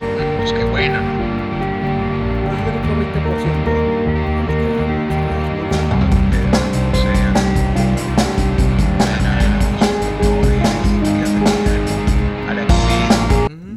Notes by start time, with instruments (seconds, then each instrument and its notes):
Already playing: overdriven electric guitar G3 A#3 D4 G4, clean electric guitar A#3 G4
0.00 clean electric guitar D4 A#4
0.17 fingered electric bass G1, overdriven electric guitar G3 A#3 D4 G4, clean electric guitar G4
0.39 fingered electric bass G1, clean electric guitar A#3 A#4
0.48 overdriven electric guitar G3 A#3 D4 G4
0.59 fingered electric bass A#1, clean electric guitar D4
0.78 fingered electric bass G1, clean electric guitar G4
0.89 overdriven electric guitar G3 A#3 D4 G4
1.00 fingered electric bass G1, clean electric guitar A#3
1.19 fingered electric bass G1, overdriven electric guitar G2 D3 G3 A#3 D4 G4, clean electric guitar A#3 F4
1.41 clean electric guitar A#3
1.51 fingered electric bass G1, overdriven electric guitar G3 A#3 D4 G4
1.61 clean electric guitar D4 G4
1.81 fingered electric bass G1, overdriven electric guitar G3 A#3 D4 G4, clean electric guitar G4
2.01 fingered electric bass G1, clean electric guitar A#3
2.11 overdriven electric guitar G3 A#3 D4 G4
2.22 fingered electric bass A#1, clean electric guitar D4
2.42 fingered electric bass G1, clean electric guitar G4
2.52 overdriven electric guitar G3 A#3 D4 G4
2.63 fingered electric bass G1, clean electric guitar A#3
2.83 fingered electric bass D#2, overdriven electric guitar D#3 G3 A#3 D#4 G4, clean electric guitar A#3
3.04 clean electric guitar A#3
3.14 fingered electric bass D#2, overdriven electric guitar A#3 D#4 G4
3.25 clean electric guitar D#4 A#4
3.44 fingered electric bass D#2, overdriven electric guitar G3 A#3 D#4 G4, clean electric guitar G4
3.65 fingered electric bass D#2, clean electric guitar A#3 A#4
3.75 overdriven electric guitar A#3 D#4 G4
3.85 fingered electric bass G2, clean electric guitar D#4
4.06 fingered electric bass D#2, clean electric guitar G4
4.15 overdriven electric guitar A#3 D#4 G4
4.27 fingered electric bass D#2, clean electric guitar A#3
4.47 fingered electric bass D#2, overdriven electric guitar D#3 G3 A#3 D#4 G4, clean electric guitar A#3 A#4
4.69 clean electric guitar A#3
4.77 fingered electric bass D#2, overdriven electric guitar A#3 D#4 G4
4.89 clean electric guitar D#4 G4
5.08 fingered electric bass D#2, overdriven electric guitar G3 A#3 D#4 G4, clean electric guitar G4
5.30 fingered electric bass D#2, clean electric guitar A#3
5.39 overdriven electric guitar A#3 D#4 G4
5.51 fingered electric bass G2, clean electric guitar D#4
5.71 fingered electric bass D#2, clean electric guitar G4, snare
5.81 overdriven electric guitar A#3 D#4 G4
5.91 fingered electric bass C2, overdriven electric guitar C3 D#3 G3 C4 D4 G4, clean electric guitar G3, mid tom
6.01 floor tom
6.12 clean electric guitar G3, kick, closed hi-hat
6.32 clean electric guitar G3, kick, closed hi-hat
6.42 fingered electric bass C2, overdriven electric guitar G3 C4 D4 G4
6.53 clean electric guitar D4 C5, snare, closed hi-hat
6.73 fingered electric bass C2, overdriven electric guitar G3 C4 D4 G4, clean electric guitar D#4, closed hi-hat
6.93 fingered electric bass C2, clean electric guitar G3 C5, kick, closed hi-hat
7.04 overdriven electric guitar G3 C4 D4 G4
7.14 fingered electric bass C2, clean electric guitar D4, kick, closed hi-hat
7.35 fingered electric bass C2, clean electric guitar D#4 G4, snare, closed hi-hat
7.45 overdriven electric guitar G3 C4 D4 G4
7.56 fingered electric bass C2, clean electric guitar G3, kick, closed hi-hat
7.76 fingered electric bass C2, overdriven electric guitar C3 D#3 G3 C4 D4 G4, clean electric guitar G3 F4, closed hi-hat
7.97 clean electric guitar G3, closed hi-hat
8.06 fingered electric bass C2, overdriven electric guitar G3 C4 D4 G4
8.17 clean electric guitar D4 G4, snare, closed hi-hat
8.38 fingered electric bass C2, overdriven electric guitar G3 C4 D4 G4, clean electric guitar D#4, kick, closed hi-hat
8.58 fingered electric bass C2, clean electric guitar G3, kick, closed hi-hat
8.69 overdriven electric guitar G3 C4 D4 G4
8.79 fingered electric bass D#2, clean electric guitar D4, kick, closed hi-hat
8.99 fingered electric bass C2, clean electric guitar D#4, snare, closed hi-hat
9.10 overdriven electric guitar G3 C4 D4 G4
9.20 fingered electric bass C2, clean electric guitar G3, kick, closed hi-hat
9.40 fingered electric bass G#1, overdriven electric guitar G#2 D#3 G#3 C4 D#4 G#4, clean electric guitar G#3, kick, closed hi-hat
9.60 clean electric guitar G#3, kick, closed hi-hat
9.71 fingered electric bass G#1, overdriven electric guitar G#3 C4 D#4 G#4
9.81 clean electric guitar C4 G#4, snare, closed hi-hat
10.01 fingered electric bass G#1, overdriven electric guitar G#3 C4 D#4 G#4, clean electric guitar D#4, closed hi-hat
10.20 fingered electric bass G#1, clean electric guitar G#3 G#4, kick, closed hi-hat
10.32 overdriven electric guitar G#3 C4 D#4 G#4
10.43 fingered electric bass C2, clean electric guitar C4, kick, closed hi-hat
10.61 clean electric guitar D#4 F4, snare, closed hi-hat
10.73 overdriven electric guitar G#3 C4 D#4 G#4
10.84 fingered electric bass G#1, clean electric guitar G#3, kick, closed hi-hat
11.02 fingered electric bass G#1, overdriven electric guitar G#2 D#3 G#3 C4, clean electric guitar G#3 D#4, closed hi-hat
11.06 overdriven electric guitar D#4 G#4
11.25 clean electric guitar G#3, closed hi-hat
11.35 fingered electric bass G#1, overdriven electric guitar G#3 C4 D#4 G#4
11.41 clean electric guitar G#4
11.46 clean electric guitar C4, snare, closed hi-hat
11.66 fingered electric bass G#1, overdriven electric guitar G#3 C4 D#4 G#4, clean electric guitar D#4, kick, closed hi-hat
11.87 fingered electric bass G#1, clean electric guitar G#3, closed hi-hat
11.97 overdriven electric guitar G#3 C4 D#4 G#4
12.07 fingered electric bass C2, clean electric guitar C4, kick, closed hi-hat
12.28 clean electric guitar D#4
12.38 overdriven electric guitar G#3 C4 D#4 G#4
12.49 clean electric guitar G#3
12.68 fingered electric bass A#1, overdriven electric guitar A#2 D3 F3 A#3 D4 A#4, clean electric guitar F3 F4, pipe organ A#4 F5 D6, kick, crash
12.90 clean electric guitar A#3 F4, closed hi-hat
12.99 overdriven electric guitar F3 A#3 D4 A#4
13.10 fingered electric bass A#1, clean electric guitar C4, snare, closed hi-hat
13.21 clean electric guitar D4
13.30 fingered electric bass A#1, overdriven electric guitar F3 A#3 D4 A#4, clean electric guitar A#3 G#4, kick, closed hi-hat